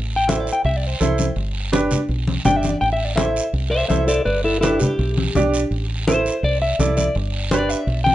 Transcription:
Already playing: A1
0.16 G5
0.27 E4 A4 C5 E5, high conga, short guiro
0.40 D5
0.47 short guiro
0.53 G5
0.64 C2 E5, high conga, long guiro
0.77 D5
0.87 C5
1.00 C2 E4 A4 C5, high conga, short guiro
1.18 high conga, short guiro
1.36 G1, high conga, long guiro
1.72 D4 G4 B4, high conga, short guiro
1.91 low conga, short guiro
2.09 B1, high conga, long guiro
2.27 high conga
2.45 G1 D4 G4 D5 G5, high conga, low conga, short guiro
2.56 E5
2.63 high conga, short guiro
2.69 D5
2.81 A1 G5, high conga, long guiro
2.93 E5
3.05 D5
3.16 E4 A4 C5 E5, high conga, short guiro
3.36 short guiro
3.53 C2, high conga, long guiro
3.70 C5 E5
3.88 C2 E4 A4 C5 E5, high conga, short guiro
4.08 A4 D5, short guiro
4.25 G1 B4 D5, high conga, long guiro
4.44 E4 A4
4.61 D4 E4 G4 A4 B4, high conga, short guiro
4.80 G4, low conga, short guiro
4.99 B1, high conga, long guiro
5.17 high conga
5.35 B1 D4 G4 D5, high conga, low conga, short guiro
5.54 short guiro
5.71 A1, high conga, long guiro
6.07 E4 A4 C5, high conga, short guiro
6.26 short guiro
6.43 C2 D5, high conga, long guiro
6.62 E5
6.79 C2 E4 A4 D5, high conga, short guiro
6.97 D5, high conga, short guiro
7.15 G1, high conga, long guiro
7.51 D4 G4 B4 D5, high conga, short guiro
7.69 E5, short guiro
7.87 B1, high conga, long guiro
8.04 G5, high conga

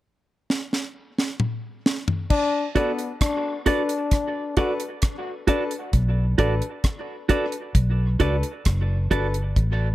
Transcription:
0.50 snare
0.73 snare
1.18 snare
1.40 mid tom
1.86 snare
2.08 floor tom
2.30 D4, kick, crash
2.75 B3 D4 F#4 A4 B4 D5, kick, closed hi-hat
2.99 closed hi-hat
3.21 D4, kick, cross-stick, closed hi-hat
3.66 D4 F#4 A4 B4 D5, kick, closed hi-hat
3.89 closed hi-hat
4.11 kick, cross-stick, closed hi-hat
4.57 D4 F#4 A4 B4 D5, kick, closed hi-hat
4.80 closed hi-hat
5.02 kick, cross-stick, closed hi-hat
5.47 D4 F#4 A4 B4 D5, kick, closed hi-hat
5.71 closed hi-hat
5.93 B1, kick, closed hi-hat
6.38 A1 D4 F#4 A4 B4 D5, kick, closed hi-hat
6.62 closed hi-hat
6.84 kick, cross-stick, closed hi-hat
7.29 D4 F#4 A4 B4 D5, kick, closed hi-hat
7.52 closed hi-hat
7.75 B1, kick, closed hi-hat
8.20 C#2 D4 F#4 A4 B4 D5, kick, closed hi-hat
8.43 closed hi-hat
8.65 F#1, kick, cross-stick, closed hi-hat
9.11 G1 D4 F#4 A4 B4 D5, kick, closed hi-hat
9.34 closed hi-hat
9.56 A1, kick, closed hi-hat

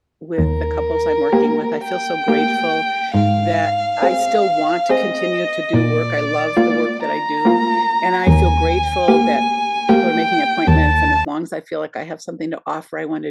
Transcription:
0.38 D#2 A#4
1.33 A#3 G4
1.84 G5
2.29 A#3 G4
3.14 G#2 F5
4.02 C4 G#4
4.89 C4 G#4 D#5
5.73 A#2 D5
6.57 A#3 F4
7.04 A#5
7.45 A#3 F4
8.27 D#2 G#5
9.08 A#3 G4
9.89 A#3 G4 G5
10.67 D#2 A5

